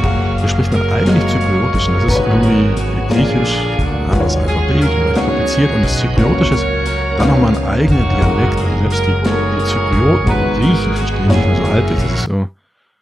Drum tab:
CC |x-----|------|------|------|
HH |-xxxxx|xxxxxx|xxxxxx|xxxxxx|
SD |---o--|---o--|---o--|--oo--|
BD |o----o|o----o|o----o|o----o|

CC |------|------|
HH |xxxxxx|xxxxxx|
SD |---o--|--oo--|
BD |o----o|o----o|